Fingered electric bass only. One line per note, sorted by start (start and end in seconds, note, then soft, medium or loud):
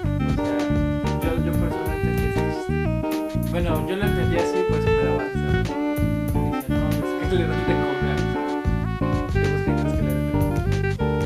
0.04 0.17 G1 medium
0.20 0.34 D2 medium
0.70 0.97 D2 loud
1.04 1.17 D2 medium
1.38 1.51 D#2 medium
1.54 1.67 A#1 medium
2.03 2.30 A#1 medium
2.36 2.49 A#1 medium
2.69 2.83 D#2 medium
2.85 2.99 A#1 medium
3.35 3.62 A#1 medium
3.69 3.82 A#1 medium
4.02 4.16 D2 medium
4.19 4.32 A1 medium
4.69 4.96 A1 medium
5.02 5.15 A1 medium
5.35 5.48 D2 medium
5.52 5.65 A1 medium
6.02 6.29 A1 medium
6.35 6.49 A1 medium
6.68 6.82 D2 medium
6.85 6.98 A1 medium
7.35 7.61 A1 medium
7.68 7.81 A1 medium
8.01 8.15 D2 medium
8.17 8.31 A1 medium
8.67 8.94 A1 loud
9.01 9.14 A1 medium
9.34 9.61 G1 medium
9.67 9.94 D2 medium
10.01 10.27 D2 medium
10.33 10.60 G1 medium
10.67 10.93 G1 medium
11.00 11.25 D2 medium